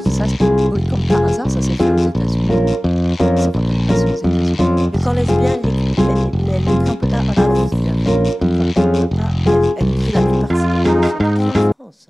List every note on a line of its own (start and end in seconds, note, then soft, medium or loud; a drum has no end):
0.05 0.34 C2 medium
0.05 high conga medium
0.05 long guiro medium
0.40 0.68 C2 medium
0.40 0.65 C4 medium
0.40 0.65 F4 medium
0.40 0.65 G#4 medium
0.40 high conga medium
0.40 short guiro medium
0.58 short guiro medium
0.75 1.31 F1 medium
0.75 long guiro medium
1.10 1.34 C4 medium
1.10 1.34 F4 medium
1.10 1.35 G#4 medium
1.10 high conga medium
1.10 short guiro medium
1.28 short guiro medium
1.45 1.73 C2 medium
1.45 long guiro medium
1.80 2.08 F2 medium
1.80 2.04 C4 medium
1.80 2.04 F4 medium
1.80 2.05 G#4 medium
1.80 high conga medium
1.80 short guiro medium
1.98 short guiro medium
2.15 2.71 A#1 medium
2.15 long guiro medium
2.49 2.74 C#4 medium
2.49 2.74 F4 medium
2.49 2.74 A#4 medium
2.49 high conga medium
2.49 short guiro medium
2.67 short guiro medium
2.84 3.12 F2 medium
2.84 long guiro medium
3.19 3.48 F2 medium
3.19 3.44 C#4 medium
3.19 3.44 F4 medium
3.19 3.44 A#4 medium
3.19 high conga medium
3.19 short guiro medium
3.37 short guiro medium
3.54 4.10 A#1 medium
3.54 long guiro medium
3.89 4.14 C#4 medium
3.89 4.14 F4 medium
3.89 4.14 A#4 medium
3.89 high conga medium
3.89 short guiro medium
4.06 short guiro medium
4.24 4.52 F2 medium
4.24 high conga medium
4.24 long guiro medium
4.59 4.87 F2 medium
4.59 4.83 C#4 medium
4.59 4.83 F4 medium
4.59 4.83 C5 medium
4.59 high conga medium
4.59 short guiro medium
4.77 short guiro medium
4.94 5.50 F1 medium
4.94 long guiro medium
5.28 5.53 C4 medium
5.28 5.53 F4 medium
5.28 5.53 G#4 medium
5.28 high conga medium
5.28 short guiro medium
5.46 short guiro medium
5.63 5.91 C2 medium
5.63 long guiro medium
5.97 6.26 C2 medium
5.97 6.22 C4 medium
5.97 6.22 F4 medium
5.97 6.22 G#4 medium
5.97 high conga medium
5.97 short guiro medium
6.15 short guiro medium
6.33 6.89 F1 medium
6.33 long guiro medium
6.67 6.91 C4 medium
6.67 6.92 F4 medium
6.67 6.92 G#4 medium
6.67 high conga medium
6.67 short guiro medium
6.85 short guiro medium
7.02 7.30 C2 medium
7.02 long guiro medium
7.36 7.65 C2 medium
7.36 7.61 C4 medium
7.36 7.61 F4 medium
7.36 7.62 G#4 medium
7.36 high conga medium
7.36 short guiro medium
7.55 short guiro medium
7.72 8.28 A#1 medium
7.72 long guiro medium
8.06 8.31 C#4 medium
8.06 8.31 F4 medium
8.06 8.31 A#4 medium
8.06 high conga medium
8.06 short guiro medium
8.25 short guiro medium
8.42 8.69 F2 medium
8.42 high conga medium
8.42 long guiro medium
8.76 9.04 F2 medium
8.76 9.00 C#4 medium
8.76 9.01 F4 medium
8.76 9.01 G#4 medium
8.76 high conga medium
8.76 short guiro medium
8.94 short guiro medium
9.11 9.67 F1 medium
9.11 long guiro medium
9.46 9.70 C4 medium
9.46 9.70 F4 medium
9.46 9.71 G#4 medium
9.46 high conga medium
9.46 short guiro medium
9.64 short guiro medium
9.81 10.09 C2 medium
9.81 high conga medium
9.81 long guiro medium
10.15 10.43 C2 medium
10.15 10.39 C4 medium
10.15 10.40 F4 medium
10.15 10.40 G#4 medium
10.15 high conga medium
10.15 short guiro medium
10.33 short guiro medium
10.50 11.06 F2 medium
10.50 10.83 F4 medium
10.50 high timbale medium
10.50 long guiro medium
10.84 11.09 C4 medium
10.84 11.18 D#4 medium
10.84 11.09 F4 medium
10.84 11.09 G#4 medium
10.84 high conga medium
10.84 high timbale medium
10.84 short guiro medium
11.02 high timbale medium
11.02 short guiro medium
11.20 11.48 G#2 medium
11.20 11.36 D#4 medium
11.20 high timbale medium
11.20 long guiro medium
11.37 11.70 C4 medium
11.55 11.72 G#2 medium
11.55 11.72 C4 medium
11.55 11.72 F4 medium
11.55 11.72 G#4 medium
11.55 high conga medium
11.55 high timbale medium
11.55 short guiro medium